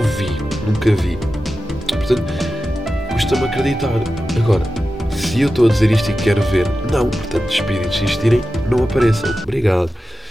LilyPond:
<<
  \new Staff \with { instrumentName = "Grand piano" } { \time 4/4 \key e \minor \tempo 4 = 127 c''8 r2. r8 | d''4 d''4 e''8 g''8 fis''8 g''8~ | g''8 r2. r8 | c''8 d''4 d''2 c''8 |
d''4 d''2 e'''8 fis'''8 | }
  \new Staff \with { instrumentName = "Synth arpeggio sound" } { \time 4/4 \key e \minor d'8 d'16 e'16 d'16 d'16 c'16 d'16 e'8 e'16 d'16 e'16 d'16 e'16 e'16 | e'8 e'16 fis'16 e'16 e'16 c'16 d'16 e'8 e'16 d'16 e'16 d'16 e'16 e'16 | e'8 e'16 fis'16 e'16 e'16 c'16 d'16 e'8 e'16 d'16 e'16 d'16 e'16 e'16 | d'8 d'16 e'16 d'16 d'16 c'16 d'16 e'8 e'16 d'16 e'16 d'16 e'16 e'16 |
d'8 d'16 e'16 d'16 d'16 c'16 d'16 e'8 e'16 d'16 e'16 d'16 e'16 e'16 | }
  \new Staff \with { instrumentName = "Analog synth pad" } { \time 4/4 \key e \minor << { <a g' b'>1 | <b e'>1~ | <b e'>1 | <a a'>1~ |
<a a'>1 | } \\ { <d g>1~ | <d g>1~ | <d g>1~ | <d g>1~ |
<d g>1 | } >> }
  \new Staff \with { instrumentName = "FM bass" } { \clef bass \time 4/4 \key e \minor d,16 r16 d,16 d,16 d,16 r16 d,16 r16 d,16 r16 d,16 d,16 d,16 r16 d,16 r16 | e,16 r16 e,16 e,16 e,16 r16 e,16 r16 e,16 r16 e,16 e,16 e,16 r16 e,16 r16 | e,16 r16 e,16 e,16 e,16 r16 e,16 r16 e,16 r16 e,16 e,16 e,16 r16 e,16 r16 | g,,16 r16 g,,16 g,,16 g,,16 r16 g,,16 r16 g,,16 r16 g,,16 g,,16 g,,16 r16 g,,16 r16 |
g,,16 r16 g,,16 g,,16 g,,16 r16 g,,16 r16 g,,16 r16 g,,16 g,,16 g,,16 r16 g,,16 r16 | }
  \new DrumStaff \with { instrumentName = "Drums" } \drummode { \time 4/4 hh8 hh16 hh16 <hh sn>8 hh16 hh16 <hh bd>8 <hh bd>16 hh16 <hh sn>8 hh16 hh16 | <hh bd>8 hh16 hh16 <hh sn>8 <hh bd>16 hh16 <hh bd>8 <hh bd>16 hh16 <hh sn>8 hh16 hh16 | hh8 hh16 hh16 <hh sn>8 <hh bd>16 hh16 <hh bd>8 <hh bd>16 hh16 <hh sn>8 hh16 hh16 | <hh bd>8 hh16 hh16 <hh sn>8 <hh bd>16 hh16 <hh bd>8 <hh bd>16 hh16 <hh sn>8 hh16 hh16 |
hh8 hh16 hh16 <hh sn>8 hh16 hh16 <hh bd>8 <hh bd>16 hh16 <hh sn>16 sn16 <hho sn>16 <hh sn>16 | }
>>